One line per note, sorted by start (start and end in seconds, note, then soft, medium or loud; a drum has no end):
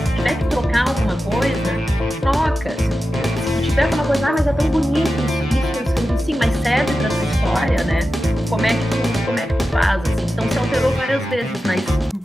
0.00 0.29 A1 medium
0.00 0.93 F3 medium
0.00 8.20 C4 medium
0.00 0.93 D4 medium
0.00 2.75 A4 medium
0.00 0.93 D5 medium
0.06 0.15 C4 medium
0.06 kick loud
0.06 closed hi-hat medium
0.18 0.26 D3 loud
0.18 0.28 E4 medium
0.18 0.28 F4 medium
0.18 0.28 C5 loud
0.18 snare soft
0.28 0.91 D2 medium
0.28 0.34 A3 medium
0.28 closed hi-hat medium
0.41 0.51 E4 medium
0.41 0.51 F4 medium
0.41 0.51 C5 medium
0.41 kick medium
0.51 snare loud
0.51 closed hi-hat medium
0.64 0.73 E4 medium
0.64 0.73 F4 medium
0.64 0.73 D5 loud
0.64 kick medium
0.74 closed hi-hat medium
0.86 snare loud
0.86 closed hi-hat medium
0.97 1.82 A1 loud
0.97 1.03 A2 medium
0.97 1.15 E4 medium
0.97 4.57 E4 medium
0.97 1.15 A4 medium
0.97 1.15 C5 medium
0.97 kick loud
0.97 closed hi-hat medium
1.09 snare soft
1.19 closed hi-hat medium
1.32 1.41 C3 medium
1.32 1.62 E4 medium
1.32 1.62 A4 medium
1.32 1.62 C5 medium
1.32 snare medium
1.42 1.52 A2 medium
1.42 snare loud
1.42 closed hi-hat medium
1.54 1.64 A2 medium
1.54 snare medium
1.65 1.74 A3 loud
1.65 1.77 E4 medium
1.65 1.77 A4 medium
1.65 1.77 C5 medium
1.65 closed hi-hat medium
1.77 1.87 A2 loud
1.88 1.95 A1 medium
1.88 1.97 G3 loud
1.88 kick loud
1.88 closed hi-hat medium
2.00 2.08 A2 loud
2.00 2.10 E4 medium
2.00 2.10 A4 medium
2.00 2.10 C5 loud
2.11 2.16 E3 medium
2.11 closed hi-hat medium
2.23 2.33 E4 medium
2.23 2.32 A4 medium
2.23 2.33 C5 medium
2.23 muted picked electric bass stroke soft
2.23 kick medium
2.33 2.41 E1 medium
2.33 snare loud
2.33 closed hi-hat medium
2.45 2.55 E4 medium
2.45 2.55 A4 medium
2.45 2.55 D5 loud
2.45 kick medium
2.56 closed hi-hat medium
2.69 snare soft
2.78 3.19 A1 loud
2.78 2.84 A2 medium
2.78 2.96 E4 medium
2.78 4.59 G4 medium
2.78 2.96 A4 medium
2.78 2.96 C5 medium
2.78 kick loud
2.78 closed hi-hat medium
2.91 snare medium
3.02 closed hi-hat medium
3.13 3.23 C3 medium
3.13 3.44 E4 medium
3.13 3.44 A4 medium
3.13 3.44 C5 medium
3.13 snare soft
3.24 3.40 A1 medium
3.24 3.34 A2 medium
3.24 snare loud
3.24 closed hi-hat medium
3.37 3.46 A2 medium
3.37 snare soft
3.46 3.92 E1 medium
3.46 3.57 A3 medium
3.46 3.58 E4 medium
3.46 3.58 A4 medium
3.46 3.58 C5 medium
3.46 open hi-hat medium
3.60 3.69 A2 medium
3.69 3.79 G3 loud
3.69 kick loud
3.69 closed hi-hat medium
3.81 3.90 A2 loud
3.81 3.91 E4 medium
3.81 3.91 A4 medium
3.81 3.91 C5 loud
3.81 snare soft
3.92 4.15 A1 medium
3.92 3.98 E3 medium
3.92 snare loud
3.92 closed hi-hat medium
4.04 4.14 E4 medium
4.04 4.14 A4 medium
4.04 4.14 C5 medium
4.04 snare soft
4.15 4.23 G1 medium
4.15 snare loud
4.15 closed hi-hat medium
4.27 4.37 E4 medium
4.27 4.37 A4 medium
4.27 4.37 D5 loud
4.37 4.45 E1 medium
4.37 kick medium
4.37 closed hi-hat medium
4.50 4.57 E1 medium
4.60 5.46 D2 loud
4.60 4.66 D3 medium
4.60 8.20 F3 medium
4.60 8.20 D4 medium
4.60 4.78 E4 medium
4.60 4.78 F4 medium
4.60 10.92 A4 medium
4.60 4.78 C5 medium
4.60 8.20 D5 medium
4.60 kick loud
4.60 closed hi-hat medium
4.73 snare soft
4.83 closed hi-hat medium
4.95 5.05 F3 medium
4.95 5.26 E4 medium
4.95 5.26 F4 medium
4.95 5.26 C5 medium
4.95 snare medium
5.06 5.15 D3 medium
5.06 snare loud
5.06 closed hi-hat medium
5.18 5.27 D3 medium
5.18 snare medium
5.28 5.38 D4 loud
5.28 5.40 E4 medium
5.28 5.41 F4 medium
5.28 5.40 C5 medium
5.28 closed hi-hat medium
5.41 5.50 D3 medium
5.51 5.59 D2 medium
5.51 5.61 C4 loud
5.51 kick loud
5.51 closed hi-hat medium
5.63 5.71 D3 loud
5.63 5.73 E4 medium
5.63 5.73 F4 medium
5.63 5.73 C5 loud
5.74 5.80 A3 medium
5.74 closed hi-hat medium
5.86 5.96 E4 medium
5.86 5.96 F4 medium
5.86 5.96 C5 medium
5.86 muted picked electric bass stroke soft
5.86 kick medium
5.97 6.04 A1 loud
5.97 snare loud
5.97 closed hi-hat medium
6.09 6.19 E4 medium
6.09 6.19 F4 medium
6.09 6.19 D5 loud
6.09 kick loud
6.19 closed hi-hat medium
6.32 snare soft
6.41 6.82 D2 medium
6.41 6.48 D3 medium
6.41 6.60 E4 medium
6.41 6.60 F4 medium
6.41 6.60 C5 medium
6.41 kick loud
6.41 closed hi-hat medium
6.55 snare medium
6.65 closed hi-hat medium
6.77 6.86 F3 medium
6.77 7.08 E4 medium
6.77 7.08 F4 medium
6.77 7.08 C5 medium
6.77 snare soft
6.87 7.04 D2 loud
6.87 6.97 D3 medium
6.87 snare loud
6.87 closed hi-hat medium
6.99 7.09 D3 medium
6.99 snare soft
7.10 7.56 A1 medium
7.10 7.20 D4 loud
7.10 7.22 E4 medium
7.10 7.22 F4 medium
7.10 7.22 C5 medium
7.10 open hi-hat medium
7.22 7.32 D3 loud
7.33 7.42 C4 loud
7.33 kick loud
7.33 closed hi-hat medium
7.45 7.53 D3 loud
7.45 7.55 E4 loud
7.45 7.55 F4 medium
7.45 7.55 C5 loud
7.45 snare soft
7.56 8.19 D2 medium
7.56 7.61 A3 medium
7.56 closed hi-hat medium
7.68 7.78 E4 medium
7.68 7.78 F4 medium
7.68 7.78 C5 medium
7.68 kick medium
7.78 snare loud
7.78 closed hi-hat medium
7.91 8.01 E4 medium
7.91 8.01 F4 medium
7.91 8.01 D5 loud
7.91 kick medium
8.01 closed hi-hat medium
8.14 snare loud
8.14 closed hi-hat medium
8.23 9.09 A1 medium
8.23 8.30 A2 medium
8.23 10.94 C4 medium
8.23 8.42 E4 medium
8.23 10.94 E4 medium
8.23 8.42 A4 medium
8.23 8.42 C5 medium
8.23 kick loud
8.23 closed hi-hat medium
8.36 snare soft
8.47 closed hi-hat medium
8.59 8.68 C3 medium
8.59 8.90 E4 medium
8.59 8.90 A4 medium
8.59 8.90 C5 medium
8.59 snare medium
8.69 8.79 A2 medium
8.69 snare loud
8.69 closed hi-hat medium
8.81 8.91 A2 medium
8.81 snare soft
8.92 9.02 A3 loud
8.92 9.04 E4 medium
8.92 9.04 A4 medium
8.92 9.04 C5 loud
8.92 snare loud
8.92 closed hi-hat medium
9.04 9.14 A2 loud
9.04 snare loud
9.04 closed hi-hat medium
9.14 9.22 A1 medium
9.14 9.24 G3 loud
9.14 snare loud
9.14 closed hi-hat medium
9.27 9.35 A2 loud
9.27 9.37 E4 medium
9.27 9.37 A4 medium
9.27 9.37 C5 loud
9.37 9.43 E3 medium
9.37 closed hi-hat medium
9.50 9.60 E4 medium
9.50 9.60 A4 medium
9.50 9.60 C5 loud
9.50 muted picked electric bass stroke soft
9.50 kick medium
9.60 9.68 E1 loud
9.60 snare loud
9.60 closed hi-hat medium
9.72 9.82 E4 medium
9.72 9.82 A4 medium
9.72 9.82 D5 loud
9.72 kick loud
9.82 kick medium
9.82 closed hi-hat medium
10.05 10.46 A1 loud
10.05 10.11 A2 medium
10.05 10.24 E4 medium
10.05 10.24 A4 medium
10.05 10.24 C5 medium
10.05 kick loud
10.05 closed hi-hat medium
10.18 snare medium
10.28 closed hi-hat medium
10.41 10.50 C3 medium
10.41 10.71 E4 medium
10.41 10.72 A4 medium
10.41 10.72 C5 medium
10.41 snare soft
10.51 10.67 A1 loud
10.51 10.61 A2 medium
10.51 snare loud
10.51 closed hi-hat medium
10.64 10.73 A2 medium
10.64 snare medium
10.74 10.97 E1 medium
10.74 10.83 A3 loud
10.74 10.86 E4 medium
10.74 10.86 A4 medium
10.74 10.86 C5 medium
10.74 open hi-hat medium
10.86 10.96 A2 loud
10.96 11.06 G3 loud
11.09 11.17 A2 loud
11.19 11.31 G2 loud
11.42 11.51 C3 medium
11.55 snare medium
11.64 11.76 G2 medium
11.64 snare medium
11.77 snare medium
11.87 12.11 D2 loud
11.87 11.93 D3 medium
11.87 12.06 E4 medium
11.87 12.05 F4 medium
11.87 12.05 C5 medium
11.87 kick loud
11.87 closed hi-hat medium
12.01 snare soft